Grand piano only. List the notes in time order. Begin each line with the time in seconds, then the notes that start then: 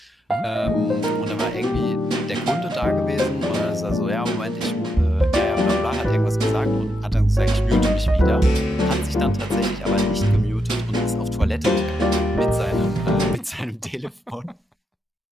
0.30 F5
0.55 D#5
0.63 A#2 F3
0.67 G#3 D#5
0.74 D#4
0.90 C5
1.04 A#4
1.41 A#4
1.54 F#4
1.64 G4
1.71 A#2 D#3
1.79 G3 D4
2.48 F5
2.72 D#5
2.82 F2 D#3 G#3 D#5
2.87 G4
3.19 C5
3.42 F3 C4 G#4 D5
3.56 D#5
3.88 A#2 F3 G#3 D5
3.94 D4
4.45 A#4
4.61 G#3 A#3 D4 G#4
4.81 F4
5.21 C5
5.34 F4 G4 D5
5.57 F3 G3 A#3 D4
5.70 F4 G4 D5
6.05 E4 G4 B4
6.42 C#4 E4 A4
6.65 E3 G3 B3 C#4
7.37 F#4 C#5
7.71 F#3 A#3 B3 D#4
7.85 D#5
8.08 D#5
8.19 F#3 A3 C4 E4 F#4 B4
8.44 C4 F#4 A4
8.79 F#3 A3 C4 D4
9.15 G3 A#3 D4 F4
9.50 G3 A#3 D4 F4
9.86 G3 A#3 D4 F4
10.94 G#3 B3 D4 F4
11.65 G3 A#3 D4 F4 G4 C5
12.00 G3 A#3 D4 F4 G4 D5
12.38 G4 A#4 D#5
12.72 G3 A#3 D4 F4
13.07 D3 G3 A#3 G4